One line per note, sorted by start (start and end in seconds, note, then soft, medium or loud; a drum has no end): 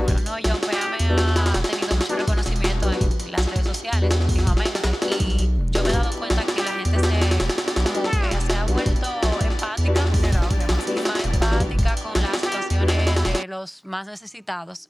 0.08 0.17 E1 loud
0.08 kick loud
0.08 closed hi-hat medium
0.18 closed hi-hat soft
0.26 closed hi-hat medium
0.44 0.54 B1 loud
0.44 snare loud
0.44 closed hi-hat medium
0.54 snare soft
0.63 snare loud
0.63 closed hi-hat medium
0.73 0.95 G4 loud
0.73 snare loud
0.73 closed hi-hat medium
0.81 closed hi-hat loud
0.99 1.53 E2 medium
0.99 closed hi-hat medium
1.09 1.19 G3 medium
1.09 1.19 B3 medium
1.09 1.19 D4 medium
1.09 1.19 F#4 loud
1.18 snare loud
1.18 closed hi-hat loud
1.27 snare soft
1.36 1.42 E4 medium
1.36 snare loud
1.36 closed hi-hat medium
1.46 1.52 E4 medium
1.46 snare loud
1.46 closed hi-hat medium
1.54 1.63 E1 loud
1.54 snare loud
1.54 closed hi-hat medium
1.64 snare loud
1.64 closed hi-hat medium
1.73 snare loud
1.73 closed hi-hat medium
1.82 snare loud
1.82 closed hi-hat medium
1.91 2.00 B1 loud
1.91 snare loud
1.91 closed hi-hat medium
2.01 snare loud
2.01 closed hi-hat medium
2.09 2.20 G3 medium
2.09 2.20 B3 medium
2.09 2.20 D4 medium
2.09 2.16 D4 medium
2.09 2.20 F#4 loud
2.09 closed hi-hat medium
2.19 2.25 D4 medium
2.19 snare medium
2.28 kick loud
2.28 closed hi-hat loud
2.37 snare soft
2.46 2.81 E1 loud
2.46 snare medium
2.46 closed hi-hat medium
2.56 closed hi-hat soft
2.64 snare loud
2.64 closed hi-hat loud
2.82 2.91 B1 loud
2.82 2.90 G3 medium
2.82 2.90 B3 medium
2.82 2.90 D4 medium
2.82 2.90 F#4 medium
2.82 closed hi-hat medium
2.92 3.02 G3 loud
2.92 3.02 B3 medium
2.92 3.02 D4 medium
2.92 3.02 F#4 loud
2.92 snare medium
3.01 3.10 E1 loud
3.01 kick loud
3.01 closed hi-hat medium
3.11 closed hi-hat soft
3.20 closed hi-hat medium
3.37 3.46 B1 loud
3.37 snare loud
3.37 closed hi-hat medium
3.47 snare soft
3.56 kick medium
3.56 closed hi-hat medium
3.66 snare soft
3.74 closed hi-hat medium
3.93 4.46 E2 medium
3.93 closed hi-hat medium
4.02 4.12 G3 loud
4.02 4.12 B3 medium
4.02 4.12 D4 medium
4.02 4.12 F#4 loud
4.11 snare loud
4.11 closed hi-hat medium
4.21 snare soft
4.29 kick loud
4.29 open hi-hat medium
4.39 snare medium
4.47 4.56 E1 loud
4.47 kick loud
4.47 closed hi-hat medium
4.57 snare medium
4.66 snare loud
4.66 closed hi-hat medium
4.75 snare loud
4.75 closed hi-hat medium
4.84 4.93 B1 loud
4.84 snare loud
4.84 closed hi-hat medium
4.93 snare soft
5.02 5.13 G3 medium
5.02 5.13 B3 medium
5.02 5.13 D4 medium
5.02 5.13 F#4 loud
5.02 snare loud
5.02 closed hi-hat medium
5.12 snare loud
5.12 closed hi-hat medium
5.20 5.37 B1 medium
5.20 kick loud
5.20 closed hi-hat medium
5.30 closed hi-hat soft
5.38 5.59 B1 medium
5.38 closed hi-hat medium
5.57 5.92 E1 loud
5.75 5.83 G3 medium
5.75 5.83 B3 medium
5.75 5.83 D4 medium
5.75 5.83 F#4 medium
5.75 snare loud
5.75 closed hi-hat medium
5.85 5.95 G3 medium
5.85 5.95 B3 medium
5.85 5.95 D4 medium
5.85 5.95 F#4 loud
5.85 snare medium
5.85 closed hi-hat medium
5.89 snare medium
5.89 closed hi-hat medium
5.93 6.02 E1 loud
5.93 6.83 B3 loud
5.93 6.83 D4 medium
5.93 6.83 E4 medium
5.93 6.83 G4 medium
5.93 6.83 D5 loud
5.93 kick loud
5.93 closed hi-hat medium
6.03 closed hi-hat soft
6.12 closed hi-hat medium
6.30 6.39 B1 loud
6.30 snare loud
6.30 closed hi-hat medium
6.40 snare soft
6.48 snare loud
6.48 closed hi-hat medium
6.58 6.80 G4 medium
6.58 snare loud
6.58 closed hi-hat medium
6.67 closed hi-hat medium
6.85 7.39 E2 medium
6.85 7.38 B3 medium
6.85 7.38 D4 medium
6.85 7.38 E4 medium
6.85 7.38 G4 medium
6.85 7.38 D5 loud
6.85 closed hi-hat medium
6.95 7.05 G3 medium
6.95 7.05 B3 medium
6.95 7.05 D4 medium
6.95 7.05 F#4 loud
6.95 7.00 G4 medium
7.03 7.10 G4 medium
7.03 snare loud
7.03 closed hi-hat loud
7.13 snare soft
7.21 snare loud
7.21 closed hi-hat medium
7.31 snare loud
7.31 closed hi-hat medium
7.40 7.49 E1 loud
7.40 8.30 B3 medium
7.40 8.30 D4 medium
7.40 8.30 E4 medium
7.40 8.30 G4 medium
7.40 8.30 D5 loud
7.40 snare loud
7.40 closed hi-hat medium
7.49 snare loud
7.49 closed hi-hat medium
7.58 snare loud
7.58 closed hi-hat medium
7.68 snare loud
7.68 closed hi-hat medium
7.76 7.85 B1 loud
7.76 snare loud
7.76 closed hi-hat medium
7.86 snare loud
7.86 closed hi-hat medium
7.95 8.06 G3 medium
7.95 8.06 B3 medium
7.95 8.06 D4 medium
7.95 8.06 F#4 loud
7.95 closed hi-hat medium
8.04 8.31 A4 loud
8.04 snare medium
8.13 kick loud
8.13 closed hi-hat medium
8.23 snare soft
8.31 8.67 E1 loud
8.31 8.66 B3 medium
8.31 8.66 D4 medium
8.31 8.66 E4 medium
8.31 8.66 G4 medium
8.31 8.66 D5 medium
8.31 snare medium
8.31 closed hi-hat medium
8.41 closed hi-hat soft
8.50 snare loud
8.50 closed hi-hat loud
8.68 8.77 B1 loud
8.68 8.75 G3 medium
8.68 8.75 B3 medium
8.68 8.84 B3 medium
8.68 8.75 D4 medium
8.68 8.85 D4 medium
8.68 8.84 E4 medium
8.68 8.75 F#4 medium
8.68 8.85 G4 medium
8.68 8.84 D5 medium
8.68 closed hi-hat medium
8.78 8.88 G3 medium
8.78 8.88 B3 medium
8.78 8.88 D4 medium
8.78 8.88 F#4 loud
8.78 snare medium
8.86 8.95 E1 loud
8.86 9.76 B3 loud
8.86 9.76 D4 medium
8.86 9.76 E4 medium
8.86 9.76 G4 medium
8.86 9.76 D5 loud
8.86 kick loud
8.86 closed hi-hat medium
8.96 closed hi-hat soft
9.04 closed hi-hat medium
9.23 9.32 B1 loud
9.23 snare loud
9.23 closed hi-hat medium
9.32 snare soft
9.41 kick medium
9.41 closed hi-hat medium
9.50 snare soft
9.59 closed hi-hat loud
9.77 10.31 E2 medium
9.77 10.31 B3 medium
9.77 10.30 D4 medium
9.77 10.31 E4 medium
9.77 10.30 G4 medium
9.77 10.30 D5 loud
9.77 closed hi-hat medium
9.87 9.97 G3 loud
9.87 9.97 B3 medium
9.87 9.97 D4 medium
9.87 9.97 F#4 loud
9.96 snare loud
9.96 closed hi-hat loud
10.06 snare soft
10.14 kick loud
10.14 open hi-hat medium
10.24 snare medium
10.32 10.41 E1 loud
10.32 11.22 B3 medium
10.32 11.22 D4 medium
10.32 11.22 E4 medium
10.32 11.22 G4 medium
10.32 11.22 D5 loud
10.32 kick loud
10.32 closed hi-hat medium
10.42 snare medium
10.50 kick loud
10.50 closed hi-hat medium
10.60 closed hi-hat soft
10.69 10.78 B1 loud
10.69 snare loud
10.69 closed hi-hat medium
10.79 snare soft
10.87 10.98 G3 medium
10.87 10.98 B3 medium
10.87 10.98 D4 medium
10.87 10.98 F#4 medium
10.87 closed hi-hat medium
10.97 snare medium
11.05 snare loud
11.05 closed hi-hat medium
11.15 snare medium
11.15 closed hi-hat medium
11.19 snare medium
11.19 closed hi-hat medium
11.24 11.41 E1 loud
11.24 11.32 B3 loud
11.24 11.32 D4 medium
11.24 11.32 E4 medium
11.24 11.32 G4 medium
11.24 11.32 D5 loud
11.24 closed hi-hat medium
11.34 kick loud
11.34 closed hi-hat medium
11.42 11.62 A1 loud
11.42 snare loud
11.42 closed hi-hat medium
11.52 11.62 G3 medium
11.52 11.62 B3 medium
11.52 11.62 D4 medium
11.52 11.62 F#4 loud
11.52 snare soft
11.60 11.72 B1 loud
11.60 11.77 B3 medium
11.60 11.77 D4 medium
11.60 11.77 E4 medium
11.60 11.77 G4 medium
11.60 11.77 D5 loud
11.60 kick medium
11.60 closed hi-hat medium
11.70 11.78 E1 loud
11.78 11.88 E1 loud
11.78 12.68 B3 loud
11.78 12.68 D4 medium
11.78 12.68 E4 medium
11.78 12.68 G4 medium
11.78 12.68 D5 loud
11.78 kick loud
11.78 closed hi-hat medium
11.88 closed hi-hat soft
11.97 closed hi-hat medium
12.15 12.24 B1 loud
12.15 snare loud
12.15 closed hi-hat medium
12.25 snare soft
12.33 snare loud
12.33 closed hi-hat medium
12.43 12.65 G4 loud
12.43 snare loud
12.43 closed hi-hat medium
12.52 closed hi-hat loud
12.70 13.24 E2 medium
12.70 13.23 B3 loud
12.70 13.23 D4 medium
12.70 13.23 E4 medium
12.70 13.23 G4 medium
12.70 13.23 D5 loud
12.70 closed hi-hat medium
12.80 12.90 G3 medium
12.80 12.90 B3 medium
12.80 12.90 D4 medium
12.80 12.90 F#4 loud
12.88 snare loud
12.88 closed hi-hat loud
12.98 snare soft
13.07 13.13 E4 medium
13.07 snare loud
13.07 closed hi-hat medium
13.16 13.22 E4 medium
13.16 snare loud
13.16 closed hi-hat medium
13.25 13.34 E1 loud
13.25 13.43 B3 loud
13.25 13.43 D4 medium
13.25 13.43 E4 medium
13.25 13.43 G4 medium
13.25 13.43 D5 loud
13.25 snare loud
13.25 closed hi-hat medium
13.35 snare loud
13.35 closed hi-hat medium